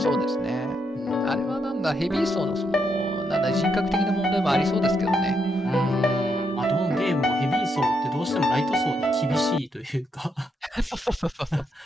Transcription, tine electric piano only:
X:1
M:4/4
L:1/16
Q:"Swing 16ths" 1/4=100
K:Bm
V:1 name="Tine electric piano"
[B,DAc]6- [B,DAc] [B,DAc]6- [B,DAc] [G,EFe]2- | [G,EFe]6- [G,EFe] [F,G,Ed]6- [F,G,Ed] [F,G,Ee]2- | [F,G,Ee]6- [F,G,Ee] [G,EFd]6- [G,EFd] [B,DAd]2- | [B,DAd]6- [B,DAd] [B,DAc]6- [B,DAc] [B,DAd]2 |]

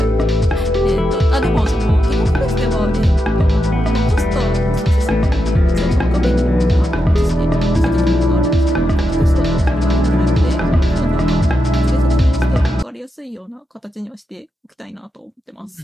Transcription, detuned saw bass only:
X:1
M:4/4
L:1/16
Q:"Swing 16ths" 1/4=131
K:Ephr
V:1 name="Detuned saw bass" clef=bass
A,,,3 E,,,4- E,,, E,,, z3 A,,,3 A,,, | A,,,3 E,,,6- E,,, E,,, z A,,,4- | A,,,3 E,,,4- E,,, E,,, z3 A,,,4 | E,,,3 B,,,6- B,,, B,,, z E,,,4- |
E,,,3 B,,,4- B,,, B,,, z3 E,,,3 E,,, | E,,,3 B,,,6- B,,, B,,, z E,,,4- | E,,,3 B,,,4- B,,, B,,,8 |]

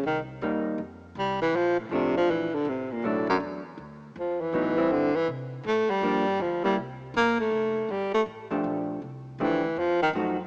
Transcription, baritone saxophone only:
X:1
M:4/4
L:1/8
Q:"Swing" 1/4=160
K:F
V:1 name="Baritone saxophone" clef=bass
_E, z4 z G, =E, | F, A,, C, F, E, D, C, B,, | A,, ^F,, z4 =F, E,- | E,2 D, E, z2 A, G,- |
G,2 F, G, z2 B, A,- | A,2 G, A, z4 | z2 E,2 F, _E, z2 |]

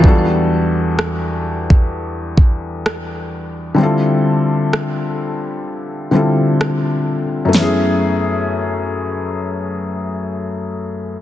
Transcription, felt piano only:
X:1
M:4/4
L:1/8
Q:"Swing 16ths" 1/4=64
K:F#phr
V:1 name="Felt piano"
[E,,F,G,B,DFA]8 | [D,G,=CE=FA]4- [D,G,CEFA] [D,G,CEFA]3 | [F,,A,B,CE^G]8 |]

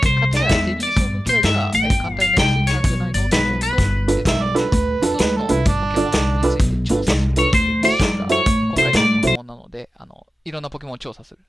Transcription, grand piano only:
X:1
M:4/4
L:1/16
Q:"Swing" 1/4=128
K:Gmix
V:1 name="Grand piano"
z16 | z16 | z2 [DFAB] z3 [DFAB] z3 [DFAB] z3 [DFAB] z | z2 [DFAd] z3 [DFAB] z3 [DFAB] z3 [DFAB] z |
z2 [E^FAc] z3 [EFAc] z3 [EFAc] z3 [EFAc] z |]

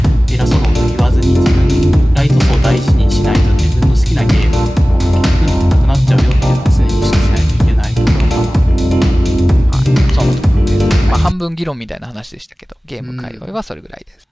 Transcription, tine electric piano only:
X:1
M:4/4
L:1/16
Q:"Swing 16ths" 1/4=127
K:Cdor
V:1 name="Tine electric piano"
[G,B,DFA] z2 [G,B,DFA]3 [G,B,DFA] z2 [G,CEFA]2 [G,CEFA]4- [G,CEFA] | [F,B,DEG] z2 [F,B,DEG]3 [F,B,DEG] z2 [G,B,DFA]2 [G,B,DFA]3 z2 | [G,B,DFA] z2 [G,B,DFA]3 [G,B,DFA] z2 [G,CEFA]2 [G,CEFA]3 [G,CEFA]2 | [F,B,DEG] z2 [F,B,DEG]3 [F,B,DEG] z2 [G,B,DFA]2 [G,B,DFA]3 z2 |
[G,B,DFA] z2 [G,B,DFA]3 [G,B,DFA] z2 [G,CEFA]2 [G,CEFA]4- [G,CEFA] | [F,B,DEG] z2 [F,B,DEG]3 [F,B,DEG] z2 [G,B,DFA]2 [G,B,DFA]3 z2 |]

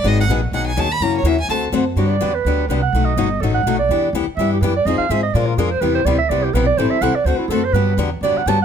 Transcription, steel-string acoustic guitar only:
X:1
M:4/4
L:1/8
Q:"Swing" 1/4=249
K:G#m
V:1 name="Steel-string acoustic guitar"
[D,F,B,DG] z [D,F,B,DG] z [D,F,B,DG] z [D,F,B,DG] z | [C,E,A,CF] z [C,E,A,CF] z [=D,=A,=CF=A] z [D,A,CFA] z | [K:G] [D,F,B,DG] z [D,F,B,DG] z [D,F,B,DG] z [D,F,B,DG] z | [B,,F,A,^DF] z [B,,F,A,DF] z [B,,F,A,DF] z [B,,F,A,DF] z |
[E,B,DG] z [E,B,DG] z [E,B,DG] z [E,B,DG] z | [=F,C_E_A] z [F,CEA] z [F,_A,D=F_B] z [F,A,DFB] z | [C,G,B,EG] z [C,G,B,EG] z [C,G,B,EG] z [C,G,B,EG] z | [E,G,CEA] z [E,G,CEA] z [D,A,CFA] z [D,A,CFA] z |
[D,F,B,DG] z [D,F,B,DG] z [D,F,B,DG] z [D,F,B,DG] z |]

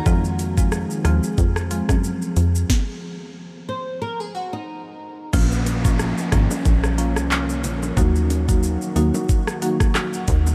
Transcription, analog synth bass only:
X:1
M:4/4
L:1/16
Q:"Swing 16ths" 1/4=91
K:Bbm
V:1 name="Analog synth bass" clef=bass
F,,4- F,, z E,, z F,,3 G,,3 F,,2 | z16 | B,,,4- B,,, z A,,, z B,,,3 C,,3 B,,,2 | E,,4- E,, z E,, z6 z E,,2 |]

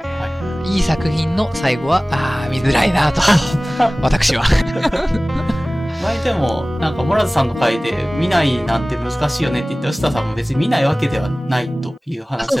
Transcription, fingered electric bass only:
X:1
M:4/4
L:1/16
Q:1/4=80
K:E
V:1 name="Fingered electric bass" clef=bass
E,,,4- E,,, E,,, F,,, F,,, z2 F,,,4 B,,,2- | B,,,3 z2 B,,, A,,, A,,, z3 E,,4- E,, | E,,,4- E,,, E,,, F,,, F,,, z2 F,,,4 B,,,2- | B,,,3 z2 B,,, A,,, A,,, z2 A,, =C,, z4 |]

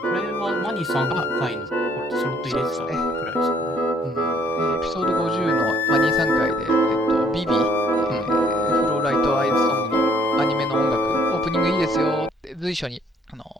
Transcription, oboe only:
X:1
M:3/4
L:1/8
Q:1/4=73
K:Am
V:1 name="Oboe"
B B B B B B | e e e e e e | e e e e e e | e e e e e e |
e e e e e e |]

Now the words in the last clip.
これはマニさんの回の、これちょろっと入れてたくらいですかね。うん。えーエピソード50のマニー3回で、えっと、ビビ、えーフローライトアイズソングのアニメの音楽、オープニングいいですよって随所に、あの、